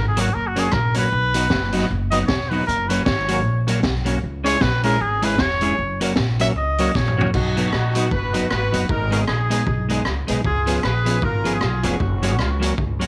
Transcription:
Already playing: G#1
0.08 G#4
0.16 F#3 A#3 C#4 F#4 A#4 C#5, closed hi-hat
0.21 F#4
0.34 F#1 A#4
0.47 F#4
0.56 F#3 A#3 C#4 F#4 G#4 A#4 C#5, closed hi-hat
0.72 A#1 A#4, muted clean electric guitar stroke, kick, cross-stick
0.94 F#3 A#3 C#4 F#4 A#4 B4 C#5, closed hi-hat
1.12 B1
1.34 F#3 B3 D#4 F#4 B4 D#5, closed hi-hat
1.50 F#1 B4 D#5, kick, snare
1.72 F#3 B3 D#4 F#4 B4 D#5, closed hi-hat
1.91 F#1
2.10 F#3 B3 D#4 F#4 B4 D#5, closed hi-hat
2.26 E1 C#5, kick, snare
2.49 F#3 B3 D#4 F#4 B4 D#5, open hi-hat
2.67 F#1 A#4, hi-hat pedal
2.88 F#3 A#3 C#4 F#4 A#4 B4 C#5, closed hi-hat
3.05 G#1 A#4 C#5, kick, snare
3.28 F#3 A#3 C#4 F#4 A#4 C#5, closed hi-hat
3.45 A#1
3.67 F#3 A#3 C#4 F#4 A#4 C#5, closed hi-hat
3.83 B1, muted clean electric guitar stroke, kick, snare
4.05 F#3 A#3 C#4 F#4 A#4 C#5, closed hi-hat
4.23 C#2
4.44 G#3 C#4 E4 G#4 C#5, closed hi-hat
4.61 A#1 G#4 B4 C#5, kick, snare
4.83 G#3 C#4 E4 G#4 A#4 C#5, closed hi-hat
5.01 G#1 G#4
5.22 G#3 C#4 E4 G#4 B4 C#5, closed hi-hat
5.38 E1 C#5, kick, snare
5.61 G#3 C#4 E4 G#4 C#5, closed hi-hat
5.79 F#1
6.00 F#3 A#3 C#4 F#4 A#4 C#5, closed hi-hat
6.16 A#1 A#4 C#5, kick, snare
6.39 F#3 A#3 C#4 F#4 A#4 C#5 E5, closed hi-hat
6.56 C#2 D#5
6.78 F#3 A#3 C#4 F#4 A#4 C#5, closed hi-hat
6.95 A#1 C#5, muted clean electric guitar stroke, kick, snare
7.08 mid tom
7.17 F#3 A#3 C#4 F#4 A#4 C#5, floor tom
7.34 B1 D#4 F#4, kick, crash
7.56 F#3 B3 D#4 F#4 B4 D#5, closed hi-hat
7.72 A#1 D#4 F#4 B4 D#5, muted clean electric guitar stroke, cross-stick
7.95 F#3 B3 D#4 F#4 B4 D#5, closed hi-hat
8.11 F#1 F#4 B4, kick
8.33 F#3 B3 D#4 F#4 B4 D#5, closed hi-hat
8.50 G#1 F#4 B4, cross-stick
8.72 F#1 F#3 B3 D#4 F#4 B4 D#5, closed hi-hat
8.89 G#1 D#4 A#4, kick
9.11 G#3 B3 D#4 F#4 G#4 A#4 B4 D#5, closed hi-hat
9.28 A#1 D#4 G#4 B4 D#5, cross-stick
9.50 G#3 B3 D#4 G#4 B4 D#5, closed hi-hat
9.67 B1, kick
9.89 G#3 B3 D#4 G#4 B4 D#5, closed hi-hat
10.05 C#2, muted clean electric guitar stroke, cross-stick
10.27 B1 G#3 B3 D#4 G#4 B4 D#5, closed hi-hat
10.44 C#2 F4 G#4, kick
10.66 F3 B3 C#4 F4 G#4 B4 C#5, closed hi-hat
10.83 A#1 G#4 B4 C#5, muted clean electric guitar stroke, cross-stick
11.05 F3 B3 C#4 F4 G#4 B4 C#5, closed hi-hat
11.22 G#1 F4 A#4, kick
11.44 F3 B3 C#4 F4 G#4 B4 C#5, closed hi-hat
11.53 F4 G#4
11.61 B1, muted clean electric guitar stroke, cross-stick
11.83 F1 F3 B3 C#4 F4 F#4 G#4 B4 C#5, closed hi-hat
12.00 F#1, kick
12.22 F#3 A#3 C#4 F#4 G#4 A#4 C#5, closed hi-hat
12.32 F#4
12.39 C#2 F4 A#4 C#5, cross-stick
12.51 F#4
12.60 F#3 A#3 C#4 F#4 A#4 C#5, closed hi-hat
12.78 C#2, kick
12.99 F#3 A#3 C#4 F#4 A#4 C#5, closed hi-hat

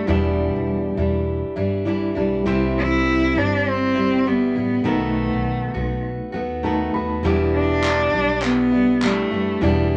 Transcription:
Already playing: A3
0.06 E1 E2 B2 E3 G3 D4 E4
0.10 G3 D5
0.56 E1
0.97 E1 E3 G3 D4 E4
1.56 G1 E3 G3 D4 E4
1.85 E3 G3 D4 E4 D5
2.15 B1 E3 G3 D4 E4
2.44 C2 C3 E3 G3 C4 E4 C6
2.79 E4
3.34 G1 G3 C4 D4 E4
3.68 C4
3.94 G3 C4 E4
4.25 E3 G3 B3 E4
4.55 A1 G3 E4
4.82 B1 B2 D#3 A3 B3 D#4 F#4 B4
4.87 A3
5.33 B1
5.74 B1 A3 B3 F#4
6.32 D#2 A3 B3 F#4 F#5
6.63 D#3 A3 B3 D#4 F#4 B4 A5
6.94 D#2 A3 B3 F#4 B5
7.23 E1 E2 B2 E3 G3 D4 E4 D5
7.54 D4
7.84 clap
8.13 B1 E3 G3 D4 E4
8.42 B3, clap
8.71 E3 G3 D4 E4
9.02 E3 G3 A3 D4 E4, clap
9.31 F#1 E3 G3 D4 E4
9.59 E1 E2 B2 E3 G3 D4 E4
9.64 D5

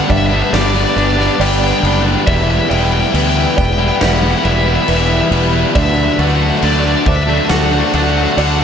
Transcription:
Already playing: G2 D3 G3 G4 B4 D5 B5
0.04 F#5
0.08 G1 D4 D5 E5, muted overdriven electric guitar stroke, muted distorted electric guitar stroke, kick, crash
0.18 E5
0.27 D4 E5
0.31 G3 B3
0.35 E5
0.42 E5
0.52 G1 G4 B4 D5 A5, snare, crash
0.61 D5
0.68 D5
0.73 G3 B3 D4 D5
0.83 D5
0.90 D5
0.95 G1 D3 G3 B3 D4 D5, crash
1.06 D5
1.12 D5
1.17 G3 B3 D4 D5, snare
1.28 D5
1.35 G2 D5
1.39 G1 D3 G3 B3 D4 D5 G5, crash
1.48 G5
1.56 G5
1.61 G3 B3 D4 G5
1.72 G5
1.79 F#1 D3 G5
1.84 G3 B3 D4 G5, crash
1.94 G5
2.04 G3 B3 D4
2.26 E1 E2 E3 G3 B3 E4 D5 E5 B5, kick, crash
2.35 E5
2.43 E5
2.51 E5
2.60 E5
2.69 E1 B2 E3 G3 B3 E4 E5 G5, crash
2.77 G5
2.85 G5
2.92 G5
3.00 G5
3.08 G5
3.13 D2 E3 G3 B3 E4 G5, crash
3.23 G5
3.30 G5
3.35 G3 B3 E4 G5
3.45 G5
3.56 E1 B3 D5 G5, muted distorted electric guitar stroke, muted overdriven electric guitar stroke, kick, crash
3.65 G5
3.73 G5
3.78 G3 B3 E4 G5
3.88 G5
3.96 G5
4.01 E1 G4 B4 F#5 A5, snare, crash
4.08 F#5
4.16 F#5
4.22 G3 B3 E4 F#5
4.31 F#5
4.39 F#5
4.43 E1 E3 G3 B3 E4 E5, crash
4.52 E5
4.59 E5
4.65 G3 B3 E4 E5
4.76 E5
4.83 E5
4.87 E1 E3 G3 B3 E4 B4 E5, crash
4.97 E5
5.05 E4 E5
5.10 G3 B3 E5
5.21 E5
5.31 E1 E3 G3 B3 E4, crash
5.53 G3 B3 E4
5.74 D2 D3 F#3 A3 D4 F#4 A4 D5 E5, kick, crash
5.83 E5
5.90 E5
5.97 E5
6.05 E5
6.13 E5
6.18 D2 D3 F#3 A3 D4 F#4 B4 F#5, crash
6.27 F#5
6.36 F#5
6.43 F#5
6.50 F#5
6.57 F#5
6.62 D2 D3 F#3 A3 D4 F#4 D5, crash
6.72 D5
6.80 D5
6.84 F#3 A3 D4 F#4 D5
6.96 D5
7.06 D2 D4 C5 E5, muted distorted electric guitar stroke, muted overdriven electric guitar stroke, kick, crash
7.16 E5
7.23 E5
7.28 F#3 A3 D4 F#4 E5
7.38 E5
7.45 E5
7.49 D2 F#4 A4 E5 F#5, snare, crash
7.58 F#5
7.66 F#5
7.71 F#3 A3 D4 F#5
7.80 F#5
7.87 F#5
7.93 D2 D3 A3 D4 F#4 F#5, crash
8.03 F#5
8.10 F#5
8.14 F#3 A3 D4 F#4 F#5
8.24 F#5
8.32 F#5
8.37 D2 D3 F#3 A3 D4 F#4 D5 F#5, crash
8.47 F#5
8.55 F#4 F#5
8.59 F#3 A3 D4

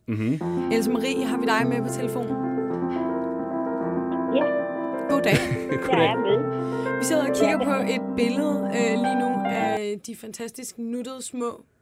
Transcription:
0.41 F2
0.57 C4
0.71 F4
0.87 A4
1.16 C4
1.30 F4
1.46 A4
1.59 C3
1.73 C4
1.87 F4
2.02 A4
2.30 C4
2.43 F4
2.58 A4
2.70 F2
2.82 C4
2.96 E4
3.09 A#4
3.39 C4
3.51 E4
3.66 A#4
3.81 F2
3.97 C4
4.11 E4
4.28 A#4
4.41 D5
4.59 C4
4.76 E4
4.93 A#4 C5
5.09 F2 D5
5.24 C4
5.40 F4
5.55 A4
5.69 C5
5.85 C4
6.00 F4
6.14 A4 A#4
6.29 C3 A4
6.45 C4
6.59 F4
6.72 A4 A#4
6.86 C5
7.00 C4
7.15 F4
7.28 A4 D5
7.40 G2 E5
7.56 C4
7.69 G3
7.82 A#4
8.09 C4
8.21 G3
8.36 A#4
8.49 G3
8.63 C4
8.77 G3
8.91 A#4
9.04 G5
9.18 C4
9.33 G3
9.45 A#4 F5
9.60 A2 G5

